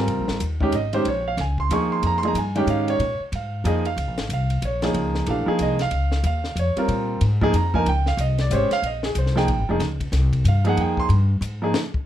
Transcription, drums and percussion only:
0.08 ride
0.28 snare
0.40 hi-hat pedal, ride
0.61 kick
0.72 hi-hat pedal, ride
0.93 ride
1.05 ride
1.38 snare, ride
1.58 kick
1.71 hi-hat pedal, ride
2.03 ride
2.23 ride
2.35 hi-hat pedal, ride
2.56 ride
2.67 hi-hat pedal, ride
2.88 ride
3.00 ride
3.33 ride
3.65 hi-hat pedal, ride
3.85 ride
3.98 ride
4.18 snare, ride
4.30 hi-hat pedal, ride
4.50 ride
4.62 hi-hat pedal, ride
4.82 snare, ride
4.94 ride
5.15 snare
5.26 ride
5.59 hi-hat pedal, ride
5.79 snare, ride
5.91 ride
6.12 snare
6.24 hi-hat pedal, ride
6.44 snare
6.57 hi-hat pedal, ride
6.77 ride
6.89 ride
7.21 ride
7.41 kick
7.54 hi-hat pedal, ride
7.74 kick
7.86 ride
8.06 snare
8.18 hi-hat pedal, ride
8.38 snare, ride
8.51 hi-hat pedal, ride
8.71 snare, ride
8.83 ride
9.03 snare
9.15 hi-hat pedal, ride
9.26 snare
9.37 snare
9.48 ride
9.80 snare, ride
10.00 kick, ride
10.13 snare, hi-hat pedal, ride
10.33 kick, ride
10.45 hi-hat pedal, ride
10.65 ride
10.77 ride
10.97 kick
11.10 ride
11.42 hi-hat pedal, ride
11.74 snare
11.94 kick

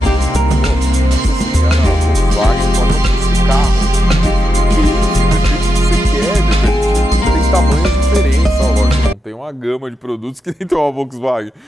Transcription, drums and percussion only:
0.04 kick, open hi-hat, shaker
0.20 open hi-hat, muted conga, shaker
0.35 shaker
0.50 open hi-hat, high conga, low conga, shaker
0.64 kick, cross-stick, open hi-hat, shaker
0.81 open hi-hat, shaker
0.94 shaker
1.11 open hi-hat, shaker
1.24 kick, open hi-hat, muted conga, shaker
1.40 open hi-hat, high conga, shaker
1.54 muted conga, shaker
1.71 cross-stick, open hi-hat, shaker
1.83 kick, open hi-hat, high conga, shaker
2.01 shaker
2.15 shaker
2.30 open hi-hat, high conga, shaker
2.43 kick, open hi-hat, shaker
2.60 open hi-hat, muted conga, shaker
2.74 shaker
2.90 open hi-hat, high conga, low conga, shaker
3.04 kick, cross-stick, open hi-hat, shaker
3.21 open hi-hat, shaker
3.33 high conga, shaker
3.51 open hi-hat, shaker
3.64 kick, open hi-hat, shaker
3.81 high conga, shaker
3.94 shaker
4.10 cross-stick, open hi-hat, muted conga, low conga, shaker
4.23 kick, open hi-hat, high conga, shaker
4.55 shaker
4.70 open hi-hat, high conga, shaker
4.84 kick, open hi-hat, shaker
5.02 open hi-hat, muted conga, shaker
5.15 shaker
5.31 open hi-hat, high conga, low conga, shaker
5.44 kick, cross-stick, open hi-hat, shaker
5.62 open hi-hat, shaker
5.76 shaker
5.92 open hi-hat, shaker
6.04 kick, open hi-hat, muted conga, shaker
6.22 open hi-hat, high conga, shaker
6.35 muted conga, shaker
6.51 cross-stick, open hi-hat, shaker
6.64 kick, open hi-hat, high conga, shaker
6.82 shaker
6.95 shaker
7.11 open hi-hat, high conga, shaker
7.24 kick, open hi-hat, shaker
7.41 open hi-hat, muted conga, shaker
7.55 shaker
7.71 open hi-hat, high conga, low conga, shaker
7.84 kick, cross-stick, open hi-hat, shaker
8.02 open hi-hat, shaker
8.14 high conga, shaker
8.32 open hi-hat, shaker
8.44 kick, open hi-hat, shaker
8.62 high conga, shaker
8.76 shaker
8.91 cross-stick, open hi-hat, muted conga, low conga, shaker
9.04 kick, open hi-hat, high conga, shaker

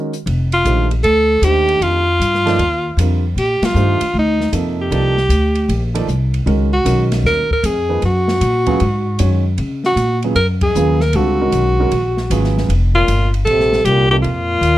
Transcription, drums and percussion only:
0.13 closed hi-hat
0.27 ride
0.52 ride
0.65 hi-hat pedal, ride
0.91 ride
1.04 ride
1.43 hi-hat pedal, ride
1.68 ride
1.82 ride
2.21 hi-hat pedal, ride
2.34 snare
2.47 snare, ride
2.59 ride
2.98 hi-hat pedal, ride
3.38 ride
3.63 snare, ride
3.75 hi-hat pedal
4.01 ride
4.41 snare
4.53 hi-hat pedal, ride
4.92 ride
5.17 snare
5.30 hi-hat pedal, ride
5.55 ride
5.69 ride
5.95 ride
6.08 hi-hat pedal
6.34 ride
6.47 ride
6.86 hi-hat pedal, ride
7.12 snare, ride
7.25 snare
7.51 kick
7.64 hi-hat pedal, ride
8.02 ride
8.28 snare
8.41 hi-hat pedal, ride
8.66 kick, ride
8.80 ride
9.19 hi-hat pedal, ride
9.58 ride
9.84 snare
9.97 hi-hat pedal, ride
10.22 ride
10.36 ride
10.61 kick, ride
10.75 hi-hat pedal
11.00 snare
11.13 ride
11.52 hi-hat pedal, ride
11.91 ride
12.17 snare
12.31 hi-hat pedal, ride
12.44 snare
12.58 snare
12.70 ride
13.08 hi-hat pedal, ride
13.34 ride
13.47 ride
13.60 snare
13.73 snare
13.85 hi-hat pedal, ride
14.24 ride
14.63 hi-hat pedal, ride

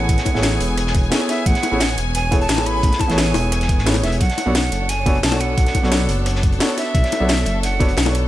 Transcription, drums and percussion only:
0.09 kick, closed hi-hat
0.18 snare, closed hi-hat
0.26 kick, closed hi-hat, high bongo
0.35 snare
0.43 snare, closed hi-hat
0.60 closed hi-hat, open hi-hat
0.78 cross-stick, closed hi-hat
0.87 snare
0.95 kick, closed hi-hat
1.03 closed hi-hat
1.11 snare, closed hi-hat
1.21 cross-stick
1.29 cross-stick, snare, closed hi-hat
1.46 kick, closed hi-hat
1.55 snare, closed hi-hat
1.63 closed hi-hat, high bongo
1.80 snare, closed hi-hat
1.90 closed hi-hat
1.98 closed hi-hat
2.15 closed hi-hat
2.32 kick, closed hi-hat
2.41 closed hi-hat
2.48 snare, closed hi-hat, open hi-hat
2.58 snare, high bongo
2.66 cross-stick, closed hi-hat
2.83 kick, closed hi-hat
2.93 snare, closed hi-hat
2.99 kick, closed hi-hat, high bongo
3.10 snare, closed hi-hat
3.18 snare, closed hi-hat
3.34 closed hi-hat, open hi-hat, high bongo
3.52 cross-stick, closed hi-hat
3.61 snare, closed hi-hat
3.69 kick, closed hi-hat
3.78 snare
3.86 snare, closed hi-hat
3.94 cross-stick, closed hi-hat, high bongo
4.04 cross-stick, snare, closed hi-hat
4.12 closed hi-hat
4.21 kick, closed hi-hat
4.30 snare, closed hi-hat
4.38 closed hi-hat, high bongo
4.55 snare, closed hi-hat
4.64 closed hi-hat
4.72 closed hi-hat
4.89 closed hi-hat
5.06 kick, closed hi-hat
5.15 closed hi-hat
5.23 snare, closed hi-hat, open hi-hat
5.32 snare, high bongo
5.40 cross-stick, closed hi-hat
5.57 kick, closed hi-hat
5.67 snare, closed hi-hat
5.75 kick, closed hi-hat, high bongo
5.83 snare
5.92 snare, closed hi-hat
6.09 closed hi-hat, open hi-hat
6.26 cross-stick, closed hi-hat
6.35 snare
6.43 kick, closed hi-hat
6.52 closed hi-hat
6.60 snare, closed hi-hat
6.70 cross-stick
6.78 cross-stick, snare, closed hi-hat
6.95 kick, closed hi-hat
7.04 snare, closed hi-hat
7.12 closed hi-hat, high bongo
7.29 snare, closed hi-hat
7.37 closed hi-hat
7.46 closed hi-hat
7.63 closed hi-hat
7.80 kick, closed hi-hat
7.88 closed hi-hat
7.97 snare, closed hi-hat, open hi-hat
8.06 snare, high bongo
8.15 cross-stick, closed hi-hat

